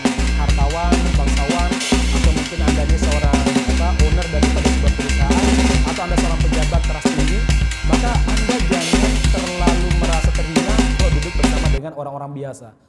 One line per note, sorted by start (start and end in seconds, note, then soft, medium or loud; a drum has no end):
0.05 snare loud
0.05 ride medium
0.18 0.45 A#1 loud
0.18 snare soft
0.27 ride medium
0.49 0.57 A#1 loud
0.49 kick loud
0.49 ride medium
0.61 kick loud
0.70 ride medium
0.83 1.10 A#1 medium
0.92 snare loud
0.92 ride medium
1.05 snare soft
1.14 1.43 A#1 medium
1.14 kick loud
1.14 ride medium
1.26 snare soft
1.37 ride medium
1.49 snare medium
1.58 1.67 A#1 medium
1.58 ride medium
1.71 snare soft
1.80 open hi-hat medium
1.92 2.20 A#1 loud
1.92 snare loud
2.02 ride medium
2.15 snare soft
2.24 2.33 C2 loud
2.24 kick loud
2.24 ride medium
2.36 snare soft
2.45 ride medium
2.58 2.85 C2 medium
2.68 snare loud
2.68 ride medium
2.80 ride soft
2.89 3.18 C2 medium
2.89 kick medium
2.89 ride medium
3.02 snare soft
3.11 ride medium
3.24 kick loud
3.33 3.42 C2 medium
3.33 snare loud
3.33 ride medium
3.46 snare loud
3.46 ride medium
3.55 snare loud
3.55 ride medium
3.68 3.95 C2 loud
3.68 snare medium
3.77 ride medium
3.99 4.08 C2 loud
3.99 kick loud
3.99 ride loud
4.12 kick loud
4.22 ride medium
4.33 4.60 C2 medium
4.43 snare loud
4.43 ride medium
4.56 snare soft
4.65 4.93 C2 medium
4.65 snare medium
4.65 ride medium
4.77 ride soft
4.87 kick medium
4.87 ride medium
4.99 snare soft
5.09 5.37 C2 medium
5.09 ride medium
5.22 kick medium
5.30 snare medium
5.30 ride medium
5.37 snare medium
5.37 ride medium
5.43 5.70 C2 medium
5.43 snare medium
5.43 ride medium
5.47 snare medium
5.47 ride medium
5.52 snare medium
5.52 ride medium
5.58 snare medium
5.58 ride medium
5.64 snare medium
5.64 ride medium
5.69 snare medium
5.69 ride medium
5.74 5.83 G1 loud
5.74 kick loud
5.74 ride medium
5.86 snare soft
5.96 ride medium
6.09 6.36 G1 medium
6.18 snare loud
6.18 ride medium
6.31 ride soft
6.40 6.69 G1 medium
6.40 kick loud
6.40 ride medium
6.52 snare soft
6.62 ride medium
6.74 kick medium
6.84 6.93 G1 medium
6.84 ride medium
7.05 snare loud
7.05 ride medium
7.18 7.45 G1 loud
7.18 snare medium
7.27 ride medium
7.49 7.58 G1 loud
7.49 kick loud
7.49 ride loud
7.61 kick medium
7.71 ride medium
7.83 8.11 G1 medium
7.93 snare loud
7.93 ride loud
8.06 snare soft
8.15 8.44 G1 medium
8.15 kick medium
8.15 ride medium
8.27 snare soft
8.37 ride medium
8.49 snare medium
8.59 8.68 G1 medium
8.59 ride medium
8.71 snare medium
8.81 open hi-hat medium
8.93 9.20 G1 loud
8.93 snare loud
9.03 snare loud
9.15 ride medium
9.24 9.33 G1 loud
9.24 kick loud
9.24 ride medium
9.37 snare soft
9.46 ride medium
9.59 9.86 G1 medium
9.67 snare loud
9.67 ride medium
9.81 ride soft
9.91 10.19 G1 medium
9.91 kick medium
9.91 ride medium
10.03 snare soft
10.13 ride medium
10.24 kick medium
10.34 10.43 G1 medium
10.34 ride medium
10.56 snare loud
10.56 ride medium
10.68 10.95 G1 loud
10.68 snare medium
10.78 snare loud
10.78 ride medium
10.90 ride soft
10.99 11.09 G1 loud
10.99 kick loud
10.99 ride medium
11.12 kick medium
11.22 ride medium
11.34 11.61 G1 medium
11.43 snare loud
11.43 ride medium
11.56 snare soft
11.65 11.78 G1 medium
11.65 kick medium
11.65 ride medium